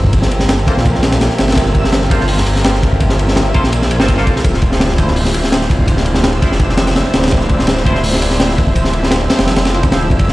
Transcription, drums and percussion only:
0.04 kick
0.13 kick, ride
0.22 snare
0.31 ride
0.40 snare
0.49 snare, ride
0.59 ride
0.67 kick, ride
0.77 snare
0.85 kick, ride
0.95 snare
1.03 snare, ride
1.12 snare, ride
1.21 snare, ride
1.30 snare
1.38 snare, ride
1.48 snare, ride
1.52 snare, ride
1.56 kick, ride
1.65 snare
1.74 kick, ride
1.84 snare
1.92 snare, ride
2.01 snare
2.10 kick, ride
2.20 snare
2.28 open hi-hat
2.38 snare
2.46 ride
2.56 snare
2.64 snare, ride
2.74 snare
2.83 kick, ride
2.93 kick
3.00 kick, ride
3.09 snare
3.19 ride
3.28 snare
3.36 snare, ride
3.46 ride
3.54 kick, ride
3.64 snare
3.72 ride
3.82 snare
3.91 ride
4.00 snare
4.08 kick, ride
4.18 snare
4.27 kick, ride
4.36 snare
4.44 kick, ride
4.54 snare
4.62 kick, ride
4.72 snare
4.80 snare, ride
4.89 snare
4.98 kick, ride
5.08 snare
5.16 open hi-hat
5.25 snare
5.34 ride
5.44 snare
5.52 snare, ride
5.61 snare
5.70 kick, ride
5.79 kick
5.88 kick, ride
5.97 snare
6.06 ride
6.15 snare
6.24 snare, ride
6.33 ride
6.42 kick, ride
6.52 snare
6.59 kick, ride
6.69 snare
6.77 snare, ride
6.87 snare, ride
6.96 snare, ride
7.05 snare
7.13 snare, ride
7.22 snare, ride
7.28 snare, ride
7.31 kick, ride
7.40 snare
7.49 kick, ride
7.59 snare
7.67 snare, ride
7.77 snare
7.85 kick, ride
7.95 snare
8.04 open hi-hat
8.13 snare
8.22 ride
8.31 snare
8.40 snare, ride
8.50 snare
8.58 kick, ride
8.67 kick
8.75 kick, ride
8.84 snare
8.93 ride
9.03 snare
9.11 snare, ride
9.21 ride
9.30 snare, ride
9.38 snare, ride
9.47 snare, ride
9.56 snare, ride
9.65 snare, ride
9.74 ride
9.83 kick, ride
9.92 snare, ride
10.02 ride
10.10 kick, ride
10.19 kick, ride
10.28 snare

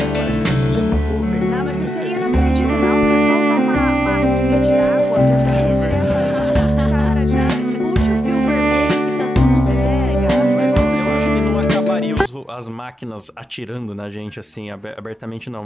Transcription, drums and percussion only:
0.45 snare, ride
6.55 kick, closed hi-hat
7.01 closed hi-hat
7.49 snare, closed hi-hat
7.96 kick, closed hi-hat
8.42 closed hi-hat
8.89 snare, closed hi-hat
9.36 kick, closed hi-hat
9.83 closed hi-hat
10.29 snare, closed hi-hat
10.76 kick, closed hi-hat
11.23 closed hi-hat
11.69 snare, closed hi-hat
12.17 kick, ride

